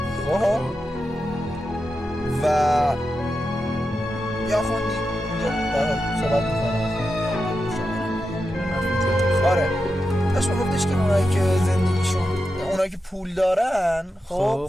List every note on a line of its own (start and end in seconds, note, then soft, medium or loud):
0.00 3.90 E1 medium
0.00 1.65 E2 soft
0.00 3.89 E2 medium
0.00 3.89 E3 soft
0.00 1.21 G#3 soft
0.00 0.33 F#4 soft
0.00 3.89 F#4 soft
0.00 0.58 C#5 medium
0.00 3.90 G#5 medium
0.00 0.53 C#6 medium
0.18 0.59 G#4 soft
0.43 0.84 B4 soft
0.56 0.96 B4 medium
0.56 0.94 B5 medium
0.70 1.10 F#4 soft
0.94 1.35 B3 soft
0.94 1.44 A#4 medium
0.94 1.70 A#5 medium
1.21 1.60 G#3 soft
1.46 1.85 B2 soft
1.70 3.90 E2 soft
1.70 2.83 G#4 medium
1.70 2.79 G#5 medium
1.96 2.35 G#3 soft
2.20 2.59 F#4 soft
2.44 2.84 G#4 soft
2.67 3.08 B4 soft
2.81 3.20 B4 medium
2.81 3.19 B5 medium
2.92 3.33 F#4 soft
3.17 3.58 B3 soft
3.17 3.92 C#5 medium
3.17 3.92 C#6 medium
3.41 3.82 G#3 soft
3.66 3.92 B2 soft
3.91 8.50 A1 medium
3.91 6.17 A2 medium
3.91 8.50 A2 medium
3.91 8.50 E3 medium
3.91 8.50 A4 medium
3.91 5.49 C#5 medium
3.91 8.51 A5 medium
3.91 5.44 C#6 medium
4.15 4.56 A3 soft
4.40 4.82 A4 soft
4.66 5.09 C#4 soft
4.92 5.36 C#5 soft
5.19 5.62 A4 medium
5.46 5.87 C#4 soft
5.46 6.24 F#5 loud
5.46 6.22 F#6 medium
5.72 6.12 A3 soft
5.96 6.36 E3 soft
6.22 8.50 A2 medium
6.22 7.00 E5 medium
6.22 6.96 E6 medium
6.46 6.87 A3 soft
6.71 7.12 A4 soft
6.97 7.38 C#4 medium
6.97 7.36 D#5 medium
6.97 7.35 D#6 medium
7.23 7.63 C#5 soft
7.35 7.74 F#4 medium
7.35 7.73 F#5 medium
7.49 7.89 A4 soft
7.72 8.17 C#4 medium
7.72 8.25 E4 medium
7.72 8.55 E5 medium
8.00 8.44 A3 soft
8.28 8.55 E3 soft
8.53 12.77 F#1 medium
8.53 12.77 F#2 medium
8.53 10.89 F#2 medium
8.53 10.06 F#3 medium
8.53 10.06 A#4 medium
8.53 9.72 C5 loud
8.53 10.06 G#5 medium
8.53 9.69 C6 medium
8.82 9.22 A#3 soft
9.07 9.48 G#4 soft
9.32 9.74 A#4 medium
9.58 10.00 C#5 medium
9.71 10.12 A#4 medium
9.71 10.11 A#5 medium
9.85 10.27 G#4 soft
10.11 10.91 F#3 medium
10.11 10.54 C#4 soft
10.11 10.94 G#4 medium
10.11 10.91 A#4 medium
10.11 10.91 G#5 medium
10.11 10.93 G#5 medium
10.37 10.81 A#3 soft
10.64 11.10 C#3 soft
10.92 12.77 F#2 medium
10.92 12.77 F#3 medium
10.92 12.77 F#4 medium
10.92 12.77 A#4 medium
10.92 12.77 F#5 medium
10.92 11.68 G#5 medium
11.21 11.67 A#3 soft
11.50 11.95 G#4 soft
11.78 12.23 A#4 soft
11.78 12.17 C#6 medium
12.06 12.50 C#5 soft
12.20 12.61 C6 medium
12.34 12.77 G#4 soft
12.61 12.77 C#4 soft
12.61 12.77 A#5 medium